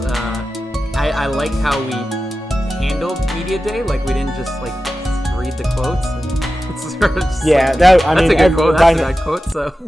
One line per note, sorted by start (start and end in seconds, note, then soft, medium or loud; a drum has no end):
0.00 0.14 A2 medium
0.00 0.74 A3 medium
0.00 5.60 A3 medium
0.00 0.53 E4 loud
0.00 2.47 E4 medium
0.00 8.74 C#5 medium
0.00 0.13 E5 medium
0.00 0.13 E6 medium
0.00 closed hi-hat medium
0.06 0.43 A1 loud
0.06 kick loud
0.06 closed hi-hat medium
0.15 0.34 A2 medium
0.15 0.70 B5 medium
0.15 0.71 B6 medium
0.15 clap loud
0.15 closed hi-hat medium
0.35 0.93 A2 medium
0.35 closed hi-hat medium
0.55 0.73 E4 loud
0.55 closed hi-hat medium
0.74 0.93 A1 loud
0.74 1.51 E4 medium
0.74 0.91 C#5 medium
0.74 0.90 C#6 medium
0.74 kick loud
0.74 closed hi-hat medium
0.94 1.50 A1 loud
0.94 1.12 A2 medium
0.94 1.10 E5 medium
0.94 1.10 E6 medium
0.94 kick loud
0.94 closed hi-hat medium
1.13 1.71 A2 medium
1.13 1.30 G#5 medium
1.13 1.30 G#6 medium
1.33 2.31 A3 medium
1.33 1.70 D#5 medium
1.33 1.70 D#6 medium
1.33 closed hi-hat soft
1.40 closed hi-hat medium
1.46 closed hi-hat medium
1.52 1.72 A1 loud
1.52 2.10 E4 medium
1.52 kick loud
1.52 open hi-hat medium
1.72 1.91 A2 medium
1.72 1.89 C#5 medium
1.72 1.88 C#6 medium
1.72 clap loud
1.72 closed hi-hat medium
1.92 2.51 A2 medium
1.92 2.08 F#5 medium
1.92 2.08 F#6 medium
1.92 closed hi-hat medium
2.11 2.30 E4 loud
2.11 2.48 G#5 medium
2.11 2.49 G#6 medium
2.11 closed hi-hat medium
2.31 2.51 E4 medium
2.31 closed hi-hat medium
2.50 2.79 F#1 loud
2.50 2.69 F#3 medium
2.50 5.61 F#4 medium
2.50 2.67 E5 loud
2.50 2.67 E6 medium
2.50 kick loud
2.50 closed hi-hat medium
2.70 3.28 F#3 medium
2.70 2.86 F#5 medium
2.70 2.87 F#6 medium
2.70 closed hi-hat medium
2.80 2.99 F#1 loud
2.80 kick loud
2.90 3.88 C#4 medium
2.90 3.27 C#5 medium
2.90 3.27 C#6 medium
2.90 closed hi-hat medium
3.09 3.67 F#5 loud
3.09 closed hi-hat medium
3.16 3.85 F#1 loud
3.16 kick loud
3.16 closed hi-hat medium
3.23 closed hi-hat medium
3.29 3.47 F#3 medium
3.29 3.84 A5 medium
3.29 3.85 A6 medium
3.29 clap loud
3.29 closed hi-hat medium
3.48 4.06 F#3 medium
3.48 closed hi-hat medium
3.68 3.87 F#5 loud
3.68 closed hi-hat medium
3.88 4.07 F#1 loud
3.88 4.05 C#5 medium
3.88 4.65 F#5 medium
3.88 4.04 C#6 medium
3.88 kick loud
3.88 closed hi-hat medium
4.07 5.02 F#1 loud
4.07 4.26 F#3 medium
4.07 4.24 F#5 loud
4.07 4.24 F#6 medium
4.07 kick loud
4.07 closed hi-hat medium
4.27 4.85 F#3 medium
4.27 4.43 A5 medium
4.27 4.44 A6 medium
4.46 5.45 C#4 medium
4.46 4.84 D#5 medium
4.46 4.83 D#6 medium
4.46 closed hi-hat medium
4.66 5.24 F#5 loud
4.66 open hi-hat medium
4.85 5.04 F#3 medium
4.85 5.03 C#5 medium
4.85 5.02 C#6 medium
4.85 clap loud
4.85 closed hi-hat medium
5.05 5.24 F#1 loud
5.05 5.64 F#3 medium
5.05 5.22 F#5 medium
5.05 5.22 F#6 medium
5.05 kick loud
5.05 closed hi-hat medium
5.25 5.63 C#2 loud
5.25 5.44 F#5 loud
5.25 5.62 G#5 medium
5.25 5.62 G#6 medium
5.25 kick loud
5.25 closed hi-hat medium
5.45 5.64 F#5 medium
5.45 closed hi-hat soft
5.51 closed hi-hat medium
5.58 closed hi-hat medium
5.64 5.93 B1 loud
5.64 5.83 B2 medium
5.64 8.75 B3 medium
5.64 8.75 D#4 medium
5.64 5.81 D#5 medium
5.64 5.81 D#6 medium
5.64 kick loud
5.64 closed hi-hat medium
5.71 closed hi-hat medium
5.77 closed hi-hat medium
5.84 6.42 B2 medium
5.84 6.00 F#5 medium
5.84 6.00 F#6 medium
5.84 closed hi-hat medium
5.94 6.25 B1 loud
5.94 kick loud
6.03 7.02 B3 medium
6.03 6.41 D#5 medium
6.03 6.40 D#6 medium
6.03 closed hi-hat medium
6.23 6.32 F#2 loud
6.23 6.81 D#4 loud
6.23 closed hi-hat medium
6.30 6.71 B1 loud
6.30 kick loud
6.30 closed hi-hat medium
6.36 closed hi-hat medium
6.42 6.61 B2 medium
6.42 6.98 B5 medium
6.42 6.98 B6 medium
6.42 clap loud
6.42 closed hi-hat medium
6.62 7.20 B2 medium
6.62 closed hi-hat medium
6.82 7.00 D#4 loud
6.82 closed hi-hat medium
7.01 7.20 B1 loud
7.01 7.79 D#4 medium
7.01 7.18 C#5 medium
7.01 7.18 C#6 medium
7.01 kick loud
7.01 closed hi-hat medium
7.21 7.78 B1 loud
7.21 7.39 B2 medium
7.21 7.37 F#5 loud
7.21 7.38 F#6 medium
7.21 kick loud
7.21 closed hi-hat medium
7.41 7.98 B2 medium
7.41 7.57 G#5 medium
7.41 7.58 G#6 medium
7.60 8.58 B3 medium
7.60 7.98 D#5 medium
7.60 7.97 D#6 medium
7.60 closed hi-hat soft
7.67 closed hi-hat medium
7.73 closed hi-hat medium
7.80 8.01 B1 loud
7.80 8.38 D#4 loud
7.80 kick loud
7.80 open hi-hat medium
7.99 8.11 F#2 loud
7.99 8.18 B2 medium
7.99 8.16 C#5 medium
7.99 8.16 C#6 loud
7.99 clap loud
7.99 closed hi-hat medium
8.09 8.19 B1 loud
8.19 8.38 B1 loud
8.19 8.78 B2 medium
8.19 8.35 F#5 medium
8.19 8.36 F#6 medium
8.19 kick loud
8.19 closed hi-hat medium
8.39 8.76 B1 loud
8.39 8.57 D#4 loud
8.39 8.76 G#5 medium
8.39 8.76 G#6 medium
8.39 kick loud
8.39 closed hi-hat medium
8.58 8.78 D#4 medium
8.58 closed hi-hat medium
8.78 9.06 C#2 loud
8.78 8.94 E5 loud
8.78 8.95 E6 medium
8.78 kick loud
8.78 closed hi-hat medium
8.78 crash medium
8.97 9.14 G#5 medium
8.97 9.14 G#6 medium
8.97 closed hi-hat medium
9.07 9.26 C#2 loud
9.07 kick medium
9.17 9.52 D#5 medium
9.17 9.52 D#6 medium
9.17 closed hi-hat medium
9.37 closed hi-hat medium
9.43 9.52 C#2 loud
9.43 kick loud
9.43 closed hi-hat medium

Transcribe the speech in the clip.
Uh, I, I like how we handled media day. Like we didn't just like read the quotes and sort of Yeah, like, that- I that's mean, a good ev- quote. by That's a bad quote. So